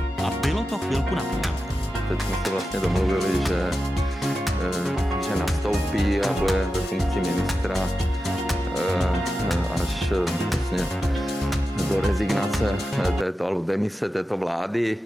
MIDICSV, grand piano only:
0, 0, Header, 1, 2, 480
1, 0, Start_track
1, 0, Key_signature, -5, "major"
1, 0, Tempo, 504202
1, 899, Time_signature, 4, 2, 24, 8
1, 12574, End_track
2, 0, Start_track
2, 0, Title_t, "Grand piano"
2, 0, Program_c, 0, 0
2, 0, Note_on_c, 0, 49, 92
2, 0, Note_on_c, 0, 54, 85
2, 0, Note_on_c, 0, 58, 86
2, 0, Note_on_c, 0, 77, 103
2, 146, Note_off_c, 0, 49, 0
2, 149, Note_off_c, 0, 54, 0
2, 152, Note_off_c, 0, 58, 0
2, 156, Note_off_c, 0, 77, 0
2, 168, Note_on_c, 0, 49, 78
2, 175, Note_on_c, 0, 54, 70
2, 181, Note_on_c, 0, 58, 74
2, 187, Note_on_c, 0, 77, 88
2, 865, Note_off_c, 0, 49, 0
2, 869, Note_off_c, 0, 54, 0
2, 872, Note_off_c, 0, 58, 0
2, 875, Note_off_c, 0, 77, 0
2, 888, Note_on_c, 0, 48, 92
2, 896, Note_on_c, 0, 54, 88
2, 900, Note_on_c, 0, 58, 84
2, 906, Note_on_c, 0, 77, 100
2, 2065, Note_off_c, 0, 48, 0
2, 2069, Note_off_c, 0, 54, 0
2, 2071, Note_off_c, 0, 58, 0
2, 2074, Note_off_c, 0, 77, 0
2, 2805, Note_on_c, 0, 49, 92
2, 2811, Note_on_c, 0, 56, 88
2, 2824, Note_on_c, 0, 65, 100
2, 3984, Note_off_c, 0, 49, 0
2, 3987, Note_off_c, 0, 56, 0
2, 3994, Note_off_c, 0, 65, 0
2, 4009, Note_on_c, 0, 49, 78
2, 4017, Note_on_c, 0, 56, 71
2, 4030, Note_on_c, 0, 65, 85
2, 4706, Note_off_c, 0, 49, 0
2, 4710, Note_off_c, 0, 56, 0
2, 4716, Note_off_c, 0, 65, 0
2, 4726, Note_on_c, 0, 54, 98
2, 4733, Note_on_c, 0, 61, 89
2, 4740, Note_on_c, 0, 77, 88
2, 4746, Note_on_c, 0, 68, 106
2, 5904, Note_off_c, 0, 54, 0
2, 5908, Note_off_c, 0, 61, 0
2, 5911, Note_off_c, 0, 77, 0
2, 5914, Note_off_c, 0, 68, 0
2, 5936, Note_on_c, 0, 54, 83
2, 5941, Note_on_c, 0, 61, 72
2, 5942, Note_on_c, 0, 77, 71
2, 5947, Note_on_c, 0, 68, 88
2, 6403, Note_off_c, 0, 54, 0
2, 6406, Note_off_c, 0, 61, 0
2, 6407, Note_off_c, 0, 77, 0
2, 6409, Note_off_c, 0, 68, 0
2, 6648, Note_on_c, 0, 49, 96
2, 6656, Note_on_c, 0, 54, 88
2, 6662, Note_on_c, 0, 58, 89
2, 6668, Note_on_c, 0, 77, 104
2, 7825, Note_off_c, 0, 49, 0
2, 7829, Note_off_c, 0, 54, 0
2, 7832, Note_off_c, 0, 58, 0
2, 7835, Note_off_c, 0, 77, 0
2, 7846, Note_on_c, 0, 49, 79
2, 7851, Note_on_c, 0, 54, 72
2, 7858, Note_on_c, 0, 58, 69
2, 7864, Note_on_c, 0, 77, 86
2, 8544, Note_off_c, 0, 49, 0
2, 8547, Note_off_c, 0, 54, 0
2, 8550, Note_off_c, 0, 58, 0
2, 8553, Note_off_c, 0, 77, 0
2, 8563, Note_on_c, 0, 48, 94
2, 8570, Note_on_c, 0, 54, 86
2, 8578, Note_on_c, 0, 58, 86
2, 8583, Note_on_c, 0, 77, 106
2, 9743, Note_off_c, 0, 48, 0
2, 9747, Note_off_c, 0, 54, 0
2, 9750, Note_off_c, 0, 58, 0
2, 9753, Note_off_c, 0, 77, 0
2, 10485, Note_on_c, 0, 49, 95
2, 10492, Note_on_c, 0, 56, 86
2, 10499, Note_on_c, 0, 72, 87
2, 10503, Note_on_c, 0, 65, 100
2, 11664, Note_off_c, 0, 49, 0
2, 11667, Note_off_c, 0, 56, 0
2, 11671, Note_off_c, 0, 72, 0
2, 11673, Note_off_c, 0, 65, 0
2, 11689, Note_on_c, 0, 49, 80
2, 11696, Note_on_c, 0, 56, 72
2, 11701, Note_on_c, 0, 72, 71
2, 11706, Note_on_c, 0, 65, 88
2, 12386, Note_off_c, 0, 49, 0
2, 12389, Note_off_c, 0, 56, 0
2, 12392, Note_off_c, 0, 72, 0
2, 12395, Note_off_c, 0, 65, 0
2, 12409, Note_on_c, 0, 54, 95
2, 12417, Note_on_c, 0, 61, 87
2, 12421, Note_on_c, 0, 77, 86
2, 12428, Note_on_c, 0, 68, 110
2, 12574, Note_off_c, 0, 54, 0
2, 12574, Note_off_c, 0, 61, 0
2, 12574, Note_off_c, 0, 68, 0
2, 12574, Note_off_c, 0, 77, 0
2, 12574, End_track
0, 0, End_of_file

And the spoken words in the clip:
a bylo to chvilku napínavé. Teď jsme se vlastně domluvili, že, eh, že nastoupí a bude ve funkci ministra eh, až eh, vlastně do rezignace této, alebo demise této vlády.